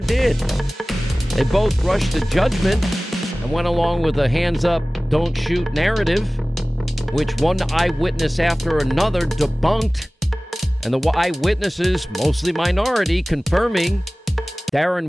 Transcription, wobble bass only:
0.09 0.17 D#1 loud
0.19 0.48 D#1 loud
0.49 0.68 F#1 loud
0.90 1.08 D#1 loud
1.10 1.49 D#1 loud
1.50 1.89 D#1 loud
1.91 2.30 D#1 loud
2.32 2.71 D#1 loud
2.72 2.91 A#1 loud
3.33 4.93 D#1 medium
4.95 6.55 D#1 medium
6.57 9.80 D#1 medium

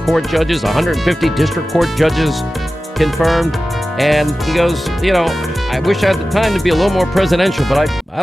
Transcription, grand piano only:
0.00 0.58 C#4 loud
0.00 0.59 E4 medium
0.00 0.60 A4 loud
1.22 2.04 C#4 medium
1.22 2.05 E4 medium
1.22 2.06 A4 medium
2.09 3.18 B3 medium
2.09 3.19 D#4 medium
2.09 3.19 F#4 medium
3.53 4.35 B3 medium
3.53 4.36 D#4 medium
3.53 4.36 F4 medium
4.39 5.49 G#3 medium
4.39 5.49 B3 medium
4.39 5.50 C#4 medium
4.39 5.50 F4 medium
4.39 4.49 A#4 medium
4.48 5.53 B4 medium
5.84 6.66 G#3 medium
5.84 6.66 B3 medium
5.84 6.67 C#4 medium
5.84 6.67 F4 medium
5.84 6.67 B4 medium
6.70 7.80 F#3 medium
6.70 7.80 A#3 medium
6.70 7.80 C#4 medium
6.70 7.81 F4 medium
6.70 7.81 A#4 medium

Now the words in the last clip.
court judges, 150 district court judges confirmed. And he goes, you know, I wish I had the time to be a little more presidential, but I, I